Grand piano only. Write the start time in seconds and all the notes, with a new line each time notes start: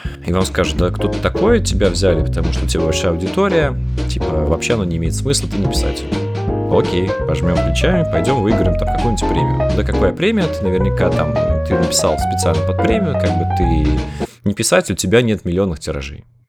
0.99 D#4 F4 G#4 C5
1.34 E4 G#4 A4 C#5
2.07 D#4 F#4 A4 C#5
2.77 C#4 F#4 G#4 C#5
3.50 C#4 F#4 G#4 B4
4.20 C#4 F4 F#4 A#4
5.64 C#3 A#3 D#4 F4 G#4
6.15 A#4
6.37 G4
6.48 A#3 D#4 F4 G#4
6.73 A4
6.86 A#4
7.09 C5
7.21 A#4
7.43 C#5
7.57 E5
7.81 D5
7.94 D#5
8.14 A#3 D#4 E4 G#4 E5
8.28 G#5
8.49 C4 D#4 F4 A#4 E5
8.66 D#5
8.87 F#5
9.01 G#5
9.21 C4 D#4 F4 G#4 A5
9.37 A#5
9.60 D#5
9.92 A#3 B3 D4 G#4
10.45 C#5
10.65 A#4
10.80 B4
10.99 A#3 B3 D4 G#4 C#5
11.15 D5
11.36 D#5
11.50 C#5
11.71 A#3 C#4 F4 F#4 C5
11.86 C#5
11.99 D#5
12.09 F5
12.21 F#5
12.42 A#4
12.57 C#5
12.78 A3 C#4 E4 B4 F5
12.93 E5
13.14 D#5
13.30 F#5
13.50 G5
13.64 G#5
14.20 G#3 A#3 D#4 F4